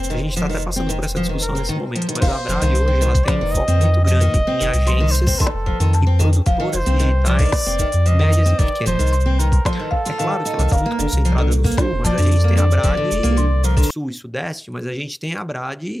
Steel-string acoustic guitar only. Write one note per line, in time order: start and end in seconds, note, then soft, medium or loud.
0.10 0.17 D#3 medium
0.36 0.48 F3 medium
0.49 0.62 D#3 medium
0.76 0.88 C4 medium
0.89 0.97 D#3 medium
1.16 1.28 F3 medium
1.29 1.42 D#3 medium
1.55 1.67 C4 medium
1.69 1.76 D#3 medium
1.95 2.07 F3 medium
2.09 2.21 D#3 medium
2.22 2.30 D#3 medium
2.49 2.61 F3 medium
2.62 2.75 D#3 medium
2.88 3.00 C4 medium
3.01 3.09 D#3 medium
3.28 3.40 F3 medium
3.41 3.54 D#3 medium
3.68 3.80 C4 medium
3.81 3.89 D#3 medium
4.07 4.20 F3 medium
4.21 4.34 D#3 medium
4.47 4.59 C4 medium
4.60 4.68 D#3 medium
4.87 4.99 F3 medium
5.00 5.13 D#3 medium
5.27 5.39 C4 medium
5.40 5.48 D#3 medium
5.66 5.79 F3 medium
5.80 5.93 D#3 medium
6.07 6.19 C4 medium
6.19 6.27 D#3 medium
6.46 6.59 F3 medium
6.60 6.73 D#3 medium
6.86 6.99 C4 medium
7.00 7.08 D#3 medium
7.26 7.38 F3 medium
7.40 7.53 D#3 medium
7.66 7.78 C4 medium
7.80 7.87 D#3 medium
8.06 8.18 F3 medium
8.19 8.32 D#3 medium
8.46 8.58 C4 medium
8.59 8.67 D#3 medium
8.86 8.98 F3 medium
8.99 9.12 D#3 medium
9.26 9.38 C4 medium
9.39 9.47 D#3 medium
9.66 9.78 F3 medium
9.79 9.92 D#3 medium
10.06 10.18 F4 medium
10.19 10.32 D#3 medium
10.45 10.57 D#4 medium
10.59 10.71 D#3 medium
10.86 10.97 A#3 medium
10.99 11.06 D3 medium
11.25 11.37 F3 medium
11.38 11.51 D3 medium
11.65 11.77 A#3 medium
11.78 11.85 D3 medium
12.05 12.16 F3 medium
12.18 12.30 D3 medium
12.44 12.56 A#3 medium
12.57 12.65 D3 medium
12.84 12.96 F3 medium
12.97 13.10 D3 medium
13.23 13.36 A#3 medium
13.37 13.45 D3 medium
13.64 13.76 F3 medium
13.77 13.89 D3 medium